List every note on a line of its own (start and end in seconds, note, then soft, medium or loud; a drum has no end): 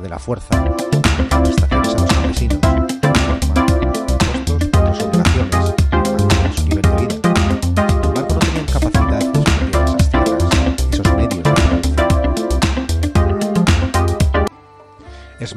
0.52 0.71 D2 loud
0.52 0.98 C4 medium
0.52 0.98 E4 medium
0.52 0.98 F4 medium
0.52 0.98 D5 medium
0.52 kick loud
0.52 closed hi-hat medium
0.66 muted clean electric guitar stroke soft
0.79 0.88 C4 medium
0.79 closed hi-hat medium
0.92 1.01 D3 medium
0.92 1.01 A3 medium
0.92 closed hi-hat soft
1.05 1.23 D2 medium
1.05 muted clean electric guitar stroke soft
1.05 kick medium
1.05 snare loud
1.05 clap medium
1.05 closed hi-hat medium
1.19 1.27 C4 medium
1.31 1.49 D2 medium
1.31 1.40 C4 medium
1.31 1.54 C4 medium
1.31 1.54 E4 medium
1.31 1.54 F4 medium
1.31 1.54 D5 medium
1.31 closed hi-hat medium
1.45 closed hi-hat soft
1.58 muted clean electric guitar stroke soft
1.58 kick loud
1.58 closed hi-hat medium
1.71 1.80 C2 medium
1.71 2.24 C4 medium
1.71 1.79 D4 medium
1.71 2.24 E4 medium
1.71 2.25 F4 medium
1.71 2.25 D5 loud
1.84 1.93 A3 medium
1.84 closed hi-hat medium
1.98 2.06 F2 medium
1.98 closed hi-hat medium
2.10 2.29 D2 medium
2.10 kick loud
2.10 snare medium
2.10 clap medium
2.10 closed hi-hat medium
2.24 2.32 C4 medium
2.36 2.55 C2 medium
2.36 muted clean electric guitar stroke soft
2.36 closed hi-hat medium
2.50 2.58 D4 medium
2.50 closed hi-hat soft
2.63 2.81 D2 loud
2.63 2.86 C4 medium
2.63 2.86 E4 medium
2.63 2.86 F4 medium
2.63 2.86 E5 medium
2.63 kick loud
2.63 closed hi-hat medium
2.77 muted clean electric guitar stroke soft
2.89 2.98 C4 medium
2.89 closed hi-hat medium
3.03 3.12 D3 medium
3.03 3.11 A3 medium
3.03 3.33 C4 medium
3.03 3.33 E4 medium
3.03 3.34 F4 medium
3.03 3.34 D5 medium
3.03 closed hi-hat soft
3.15 3.34 D2 medium
3.15 muted clean electric guitar stroke soft
3.15 kick medium
3.15 snare loud
3.15 clap medium
3.15 closed hi-hat medium
3.30 3.38 C4 medium
3.42 3.60 D2 medium
3.42 3.51 C4 medium
3.42 closed hi-hat medium
3.56 4.16 C4 medium
3.56 4.16 E4 medium
3.56 4.16 F4 medium
3.56 4.16 D5 loud
3.56 closed hi-hat soft
3.68 muted clean electric guitar stroke soft
3.68 kick loud
3.68 closed hi-hat loud
3.82 3.91 C2 medium
3.82 3.90 D4 medium
3.94 4.03 A3 medium
3.94 closed hi-hat medium
4.08 4.17 C2 medium
4.08 closed hi-hat medium
4.21 kick loud
4.21 snare medium
4.21 clap medium
4.21 closed hi-hat medium
4.34 4.42 C4 medium
4.47 4.65 E2 medium
4.47 muted clean electric guitar stroke soft
4.47 closed hi-hat medium
4.61 4.69 D4 medium
4.61 closed hi-hat soft
4.73 4.92 F2 loud
4.73 5.19 G#3 medium
4.73 5.19 F4 medium
4.73 5.19 G4 medium
4.73 5.19 D#5 medium
4.73 kick loud
4.73 closed hi-hat medium
4.87 muted clean electric guitar stroke soft
5.00 5.09 A3 medium
5.00 closed hi-hat medium
5.13 5.22 F3 medium
5.13 5.22 G#3 medium
5.13 closed hi-hat soft
5.26 5.44 F2 loud
5.26 muted clean electric guitar stroke soft
5.26 kick loud
5.26 snare medium
5.26 clap medium
5.26 closed hi-hat medium
5.40 5.48 C4 medium
5.52 5.71 F2 medium
5.52 5.75 G#3 medium
5.52 5.61 C4 medium
5.52 5.75 F4 medium
5.52 5.75 G4 medium
5.52 5.75 D#5 medium
5.52 closed hi-hat medium
5.66 closed hi-hat soft
5.78 muted clean electric guitar stroke soft
5.78 kick loud
5.78 closed hi-hat medium
5.92 6.01 D#2 medium
5.92 6.45 G#3 medium
5.92 6.00 D4 medium
5.92 6.45 F4 medium
5.92 6.46 G4 medium
5.92 6.46 C5 medium
6.05 6.14 C4 medium
6.05 closed hi-hat medium
6.19 6.33 G2 medium
6.19 closed hi-hat medium
6.30 6.50 F2 medium
6.30 kick loud
6.30 snare medium
6.30 clap medium
6.30 closed hi-hat medium
6.45 6.53 D4 medium
6.57 6.76 D#2 medium
6.57 muted clean electric guitar stroke soft
6.57 closed hi-hat medium
6.71 6.79 D#4 medium
6.71 closed hi-hat soft
6.84 7.02 F2 loud
6.84 7.07 G#3 medium
6.84 7.07 F4 medium
6.84 7.07 G4 medium
6.84 7.07 D#5 medium
6.84 kick loud
6.84 closed hi-hat medium
6.98 muted clean electric guitar stroke soft
6.98 closed hi-hat soft
7.10 7.19 A3 medium
7.10 closed hi-hat medium
7.24 7.33 F3 medium
7.24 7.32 G#3 medium
7.24 7.54 G#3 medium
7.24 7.54 F4 medium
7.24 7.54 G4 medium
7.24 7.54 D#5 loud
7.24 closed hi-hat soft
7.36 7.55 F2 medium
7.36 muted clean electric guitar stroke soft
7.36 kick medium
7.36 snare loud
7.36 clap medium
7.36 closed hi-hat medium
7.50 7.58 C4 medium
7.50 closed hi-hat soft
7.62 7.81 F2 medium
7.62 7.72 C4 medium
7.62 closed hi-hat medium
7.77 8.37 G#3 loud
7.77 8.37 F4 medium
7.77 8.37 G4 medium
7.77 8.37 D#5 loud
7.77 closed hi-hat soft
7.89 muted clean electric guitar stroke soft
7.89 kick loud
7.89 closed hi-hat medium
8.03 8.12 D#2 medium
8.03 8.11 D4 medium
8.03 closed hi-hat soft
8.15 8.24 C4 medium
8.15 closed hi-hat medium
8.29 8.38 D#2 medium
8.29 closed hi-hat medium
8.42 kick medium
8.42 snare loud
8.42 clap medium
8.42 closed hi-hat medium
8.56 8.64 D4 medium
8.56 closed hi-hat soft
8.68 8.86 C2 medium
8.68 muted clean electric guitar stroke soft
8.68 open hi-hat medium
8.82 8.90 D#4 medium
8.82 closed hi-hat soft
8.95 9.13 D2 loud
8.95 9.40 C4 medium
8.95 9.40 E4 medium
8.95 9.40 F4 medium
8.95 9.02 C#5 medium
8.95 kick loud
8.95 closed hi-hat medium
9.01 9.44 D5 medium
9.09 muted clean electric guitar stroke soft
9.21 9.30 C4 medium
9.21 closed hi-hat medium
9.35 9.43 D3 medium
9.35 9.43 A3 medium
9.35 closed hi-hat soft
9.47 9.65 D2 medium
9.47 muted clean electric guitar stroke soft
9.47 kick loud
9.47 snare loud
9.47 clap medium
9.47 closed hi-hat medium
9.61 9.69 C4 medium
9.73 9.91 D2 medium
9.73 9.82 C4 medium
9.73 9.96 C4 medium
9.73 9.97 E4 medium
9.73 9.97 F4 medium
9.73 9.97 D5 medium
9.73 closed hi-hat medium
9.87 closed hi-hat soft
9.99 muted clean electric guitar stroke soft
9.99 kick loud
9.99 closed hi-hat medium
10.13 10.22 C2 medium
10.13 10.66 C4 medium
10.13 10.22 D4 medium
10.13 10.67 E4 medium
10.13 10.67 F4 medium
10.13 10.67 D5 medium
10.26 10.35 A3 medium
10.26 closed hi-hat medium
10.40 10.48 F2 medium
10.40 closed hi-hat soft
10.52 10.71 D2 medium
10.52 kick loud
10.52 snare medium
10.52 clap medium
10.52 closed hi-hat medium
10.66 10.74 C4 medium
10.78 10.97 C2 medium
10.78 muted clean electric guitar stroke soft
10.78 closed hi-hat medium
10.92 11.01 D4 medium
10.92 closed hi-hat soft
11.05 11.23 D2 loud
11.05 11.28 C4 medium
11.05 11.28 E4 medium
11.05 11.28 F4 medium
11.05 11.28 D5 medium
11.05 kick loud
11.05 closed hi-hat medium
11.19 muted clean electric guitar stroke soft
11.31 11.40 C4 medium
11.31 closed hi-hat medium
11.45 11.54 D3 medium
11.45 11.53 A3 medium
11.45 11.75 C4 medium
11.45 11.75 E4 medium
11.45 11.75 F4 medium
11.45 11.75 D5 loud
11.45 closed hi-hat soft
11.57 11.76 D2 loud
11.57 muted clean electric guitar stroke soft
11.57 kick loud
11.57 snare loud
11.57 clap medium
11.57 closed hi-hat medium
11.71 11.79 C4 medium
11.83 12.02 D2 medium
11.83 11.93 C4 medium
11.83 closed hi-hat medium
11.97 12.57 C4 medium
11.97 12.58 E4 medium
11.97 12.58 F4 medium
11.97 12.58 D5 loud
11.97 closed hi-hat soft
12.10 muted clean electric guitar stroke soft
12.10 kick loud
12.10 closed hi-hat medium
12.24 12.33 C2 medium
12.24 12.32 D4 medium
12.37 12.46 A3 medium
12.37 closed hi-hat medium
12.50 12.59 C2 medium
12.50 closed hi-hat soft
12.62 kick loud
12.62 snare medium
12.62 clap medium
12.62 closed hi-hat medium
12.77 12.85 C4 medium
12.89 13.07 E2 medium
12.89 muted clean electric guitar stroke soft
12.89 closed hi-hat medium
13.03 13.11 D4 medium
13.03 closed hi-hat soft
13.15 13.34 F2 loud
13.15 13.61 G#3 medium
13.15 13.61 F4 medium
13.15 13.61 G4 medium
13.15 13.61 D#5 medium
13.15 kick loud
13.15 closed hi-hat medium
13.30 muted clean electric guitar stroke soft
13.41 13.50 A3 medium
13.41 closed hi-hat medium
13.55 13.64 F3 loud
13.55 13.64 G#3 medium
13.55 closed hi-hat soft
13.68 13.86 F2 medium
13.68 muted clean electric guitar stroke soft
13.68 kick loud
13.68 snare loud
13.68 clap medium
13.68 closed hi-hat medium
13.82 13.90 C4 medium
13.94 14.13 F2 medium
13.94 14.17 G#3 medium
13.94 14.03 C4 medium
13.94 14.17 F4 medium
13.94 14.17 G4 medium
13.94 14.18 D#5 medium
13.94 closed hi-hat medium
14.08 closed hi-hat soft
14.20 muted clean electric guitar stroke soft
14.20 kick loud
14.20 closed hi-hat medium
14.34 14.43 D#2 medium
14.34 14.48 G#3 medium
14.34 14.43 D4 medium
14.34 14.48 F4 medium
14.34 14.48 G4 medium
14.34 14.48 D5 medium